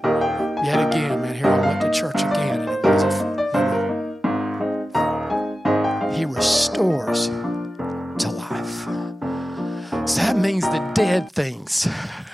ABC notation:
X:1
M:2/4
L:1/16
Q:1/4=85
K:Eb
V:1 name="Upright piano"
[GBe] g2 a [Beg] f3 | [GBe] f e3 d2 c | [EGB] c2 d c B3 | z4 [eb]2 a2 |
[Ace] g f2 [Ace] d2 e | [FBd]8- | [FBd]4 z4 | z4 [egb]2 g2 |]
V:2 name="Upright piano" clef=bass
[E,,,E,,]2 [B,EG]2 [B,,,B,,]2 [B,EG]2 | [G,,,G,,]2 [B,E]2 [G,,,G,,]2 [B,E]2 | [G,,,G,,]2 [B,E]2 [G,,,G,,]2 [B,E]2 | [A,,,A,,]2 [A,CE]2 [E,,,E,,]2 [A,CE]2 |
[A,,,A,,]2 [A,CE]2 [E,,,E,,]2 [A,CE]2 | [B,,,B,,]2 [F,B,D]2 [F,,,F,,]2 [F,B,D]2 | [B,,,B,,]2 [F,B,D]2 [F,,,F,,]2 [F,B,D]2 | [E,,,E,,]2 [G,B,E]2 [B,,,B,,]2 [G,B,E]2 |]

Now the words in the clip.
Yet again, man, here I went to church again and it wasn't, no, no. He restores to life. So that means the dead things